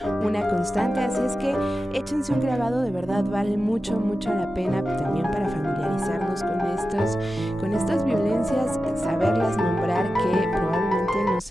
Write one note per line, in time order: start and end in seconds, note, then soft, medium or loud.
0.03 1.49 G2 medium
0.03 0.40 G4 medium
0.03 0.42 D#5 medium
0.41 0.76 G#4 medium
0.41 0.79 F5 medium
0.76 1.50 G3 soft
0.76 1.50 C4 soft
0.76 1.51 D#4 soft
0.76 0.96 C5 medium
0.76 0.95 G5 medium
0.97 1.15 B4 medium
0.97 1.16 G5 medium
1.15 1.51 G4 medium
1.15 1.50 D#5 medium
1.53 2.28 G2 medium
1.53 2.28 G4 medium
1.53 2.33 D5 medium
2.29 4.64 C3 medium
2.29 3.08 D#4 medium
2.29 4.23 C5 medium
3.09 3.85 G3 soft
3.09 3.86 C4 soft
3.09 3.86 D#4 soft
3.87 4.66 G3 soft
3.87 4.66 C4 soft
3.87 4.65 D#4 soft
4.26 4.65 F4 medium
4.26 4.68 F5 medium
4.65 6.95 C3 medium
4.65 4.86 D#4 soft
4.65 4.86 G4 soft
4.65 4.86 C5 soft
4.65 4.87 D#5 medium
4.86 5.06 F4 soft
4.86 5.07 F5 medium
5.05 5.84 G3 soft
5.05 5.25 G4 soft
5.05 5.26 G5 medium
5.24 5.45 G#4 soft
5.24 5.46 G#5 medium
5.45 6.95 C4 soft
5.45 5.64 G4 medium
5.45 5.65 G5 medium
5.64 5.84 F4 soft
5.64 5.85 F5 medium
5.83 6.96 G3 soft
5.83 6.03 G4 soft
5.83 6.04 G5 medium
6.02 6.22 G#4 soft
6.02 6.21 G#5 medium
6.21 6.41 G4 medium
6.21 6.42 G5 medium
6.41 6.60 F4 soft
6.41 6.61 F5 medium
6.60 6.80 G4 medium
6.60 6.80 G5 medium
6.78 6.98 G#4 medium
6.78 6.99 G#5 medium
6.98 9.19 A2 medium
6.98 7.71 A4 medium
6.98 7.71 C#5 medium
6.98 7.71 E5 medium
6.98 7.76 A5 medium
7.37 8.09 E3 soft
7.74 9.20 G3 soft
7.74 7.92 E4 medium
7.74 7.93 E5 medium
7.91 8.11 C#4 medium
7.91 8.11 C#5 medium
8.10 9.20 E3 soft
8.10 8.29 D#4 medium
8.10 8.30 D#5 medium
8.29 8.48 E4 medium
8.29 8.49 E5 medium
8.48 8.67 C#4 medium
8.48 8.65 C#5 medium
8.67 8.86 C#4 medium
8.67 8.86 C#5 medium
8.84 9.03 D#4 medium
8.84 9.04 D#5 medium
9.03 9.22 E4 medium
9.03 9.23 E5 medium
9.21 11.39 A2 medium
9.21 9.41 F4 medium
9.21 9.41 C5 medium
9.21 9.41 D5 medium
9.21 9.42 F5 medium
9.40 9.59 G4 medium
9.40 9.58 G5 medium
9.59 10.31 F3 medium
9.59 9.78 A4 medium
9.59 9.79 A5 medium
9.77 9.97 G4 medium
9.77 9.97 G5 medium
9.96 11.39 A3 medium
9.96 10.15 A4 medium
9.96 10.16 A5 medium
10.15 10.34 B4 medium
10.15 10.35 B5 medium
10.33 11.39 F3 medium
10.33 10.52 A4 medium
10.33 10.51 A5 medium
10.53 10.71 G4 medium
10.53 10.72 G5 medium
10.73 10.90 A4 medium
10.73 10.91 A5 medium
10.91 11.09 B4 medium
10.91 11.10 B5 medium
11.08 11.27 C5 medium
11.08 11.26 C6 medium
11.27 11.39 B4 medium
11.27 11.39 B5 medium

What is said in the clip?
una constante. Así es que échense un grabado, de verdad vale mucho, mucho la pena también para familiarizarnos con estos, con estas violencias, saberlas nombrar que probablemente nos